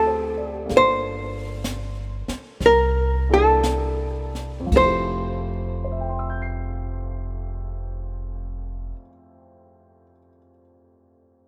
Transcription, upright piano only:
0.00 0.70 A3 soft
0.00 0.70 C4 soft
0.00 0.70 E4 soft
0.00 0.70 F#4 soft
0.00 0.36 A4 soft
0.07 0.55 C5 soft
0.37 0.86 D5 soft
0.66 2.59 A#3 soft
0.66 2.60 D4 soft
0.66 2.61 F4 soft
0.71 2.61 A4 soft
3.29 4.72 A#3 soft
3.29 4.72 D4 soft
3.29 4.72 E4 soft
3.29 4.72 A4 soft
4.60 8.83 F2 soft
4.66 8.89 F3 soft
4.72 8.95 A3 soft
4.79 9.02 E4 soft
4.85 9.08 G4 medium
5.84 10.03 C5 soft
5.92 10.11 E5 soft
6.00 10.19 G5 soft
6.09 10.28 C6 soft
6.19 10.38 E6 soft
6.30 10.48 G6 soft
6.42 10.61 C7 soft

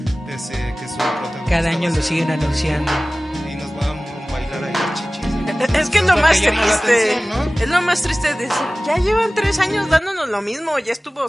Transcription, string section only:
0.06 1.92 F#4 medium
0.06 3.31 C5 medium
0.06 3.31 A#5 medium
1.94 3.33 F4 medium
1.94 3.33 D#5 medium
3.35 5.67 F#3 medium
3.35 5.67 C#5 medium
3.35 5.67 F5 medium
3.35 7.53 G#5 medium
5.69 7.55 F4 medium
5.69 7.55 D#5 medium
7.56 9.42 F#4 medium
7.56 9.42 C5 medium
7.56 10.00 A#5 medium
9.44 10.00 F4 medium
9.44 10.00 C5 medium
9.44 10.00 D#5 medium

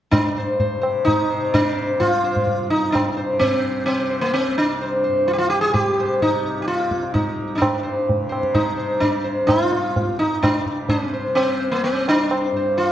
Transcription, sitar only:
0.11 0.78 D4 medium
0.38 0.59 C5 soft
0.60 0.80 C5 soft
0.81 1.04 C5 soft
1.05 1.54 D#4 medium
1.30 1.52 C5 soft
1.54 2.02 D4 medium
1.77 1.99 C5 soft
2.00 2.66 F4 medium
2.24 2.46 C5 soft
2.70 2.95 D#4 medium
2.92 3.39 D4 medium
3.17 3.39 C5 soft
3.39 3.85 C4 medium
3.86 4.21 C4 medium
4.10 4.32 C5 soft
4.21 4.33 A#3 medium
4.34 4.57 C4 medium
4.58 5.01 D4 medium
4.81 5.03 C5 soft
5.04 5.26 C5 soft
5.28 5.33 F4 medium
5.33 5.38 G4 medium
5.38 5.49 F4 medium
5.50 5.61 G4 medium
5.61 5.73 G#4 medium
5.74 6.22 G4 medium
6.00 6.21 C5 soft
6.22 6.59 D#4 medium
6.62 6.67 G4 medium
6.68 7.13 F4 medium
7.14 7.54 D#4 medium
7.55 8.26 D4 medium
7.55 7.62 D#4 soft
7.83 8.06 C5 soft
8.29 8.53 C5 soft
8.54 9.03 D#4 medium
8.77 9.00 C5 soft
9.00 9.50 D4 medium
9.24 9.47 C5 soft
9.47 10.19 F4 medium
10.19 10.43 D#4 medium
10.43 10.89 D4 medium
10.90 11.34 C4 medium
11.14 11.35 C5 soft
11.35 11.71 C4 medium
11.60 11.81 C5 soft
11.72 11.84 A#3 medium
11.84 12.08 C4 medium
12.09 12.51 D4 medium
12.33 12.53 C5 soft
12.56 12.76 C5 soft
12.77 12.91 F4 medium
12.77 12.91 C5 soft

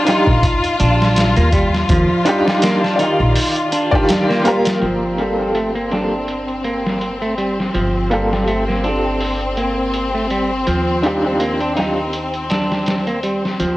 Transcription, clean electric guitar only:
0.07 0.78 D#4 medium
0.80 1.35 D4 medium
1.37 1.51 A#3 medium
1.53 1.72 G3 medium
1.90 2.24 F3 loud
2.26 2.61 G3 medium
2.63 2.81 A#3 medium
2.83 2.98 D4 medium
3.00 3.71 D#4 medium
3.72 4.27 D4 medium
4.29 4.44 A#3 medium
4.45 4.65 G3 medium
4.82 5.17 F3 medium
5.18 5.53 G3 medium
5.55 5.74 A3 medium
5.75 5.90 A#3 medium
5.92 6.63 D4 medium
6.65 7.20 A#3 medium
7.22 7.36 A3 medium
7.38 7.57 G3 medium
7.74 8.09 F3 medium
8.11 8.46 G3 medium
8.48 8.66 A3 medium
8.68 8.83 A#3 medium
8.84 9.56 D4 medium
9.57 10.12 A#3 medium
10.15 10.29 A3 medium
10.31 10.50 G3 medium
10.67 11.02 F3 medium
11.04 11.39 G3 medium
11.40 11.59 A#3 medium
11.61 11.75 D4 medium
11.77 12.49 D#4 medium
12.50 13.05 D4 medium
13.07 13.22 A#3 medium
13.23 13.43 G3 medium
13.60 13.77 F3 medium

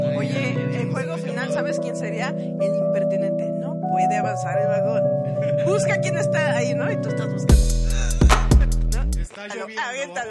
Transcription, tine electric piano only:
0.00 0.35 B2 medium
0.00 0.98 C#3 loud
0.00 0.55 D3 medium
0.00 0.76 F#3 medium
0.00 0.98 B3 medium
0.15 0.97 C#4 loud
0.35 0.96 B2 medium
0.55 0.96 D3 medium
0.76 0.96 F#3 medium
1.16 2.18 G3 medium
1.37 2.39 B3 medium
1.58 2.60 E4 medium
1.78 2.80 E5 loud
1.99 2.58 E3 medium
2.19 2.79 G3 medium
2.40 2.99 B3 medium
2.59 3.61 E3 medium
2.80 3.81 G3 medium
3.00 4.01 B3 medium
3.20 4.23 E4 medium
3.42 4.23 E5 loud
3.62 4.23 E3 medium
3.82 4.23 G3 medium
4.03 4.23 B3 medium
4.23 5.24 B2 medium
4.42 5.44 D3 medium
4.63 5.64 F#3 medium
4.84 5.86 B3 medium
5.04 6.06 C#3 loud
5.25 5.85 B2 medium
5.45 6.05 D3 medium
5.65 6.26 F#3 medium
5.86 6.87 B2 medium
6.06 7.07 D3 medium
6.27 7.28 F#3 medium
6.47 7.49 B3 medium
6.68 7.50 C#4 loud
6.88 7.49 B2 medium
7.08 7.49 D3 medium
7.29 7.49 F#3 medium

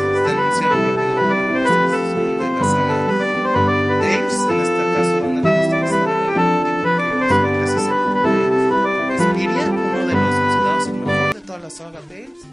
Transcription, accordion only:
0.00 0.17 D5 medium
0.15 0.27 B4 medium
0.25 0.39 A4 medium
0.37 0.60 B4 medium
0.61 0.73 B4 medium
0.70 0.95 A4 loud
0.97 1.18 A4 medium
1.17 1.31 B4 medium
1.30 1.57 D5 medium
1.54 1.66 C5 medium
1.65 1.94 B4 loud
1.92 2.42 A4 medium
2.40 2.62 C5 medium
2.61 3.06 B4 loud
2.89 3.09 A4 medium
3.08 3.22 B4 loud
3.20 3.45 D5 loud
3.44 3.54 C5 medium
3.54 3.67 B4 loud
3.67 3.92 D5 medium
3.89 4.00 B4 medium
3.99 4.15 A4 medium
4.13 4.36 B4 medium
4.38 4.49 B4 medium
4.48 5.19 A4 loud
5.45 5.72 E5 loud
5.72 5.81 D5 medium
5.82 5.90 C5 medium
5.91 6.04 B4 medium
6.06 6.28 A4 medium
6.28 6.37 G4 medium
6.38 6.63 A4 loud
6.64 6.84 A4 medium
6.85 6.98 B4 loud
6.99 7.22 D5 medium
7.21 7.31 C5 medium
7.30 7.44 B4 loud
7.44 7.68 D5 medium
7.67 7.77 B4 medium
7.77 7.91 A4 medium
7.90 8.13 B4 medium
8.14 8.24 B4 medium
8.24 8.49 A4 loud
8.50 8.69 A4 medium
8.70 8.84 B4 medium
8.84 9.08 D5 loud
9.09 9.18 C5 medium
9.19 9.31 B4 loud
9.46 9.55 A4 medium
9.55 9.70 A4 medium
9.55 9.58 B4 medium
9.71 9.75 G4 medium
9.76 9.93 A4 medium
9.93 10.13 C5 medium
10.14 10.83 B4 loud
11.08 11.32 D5 loud

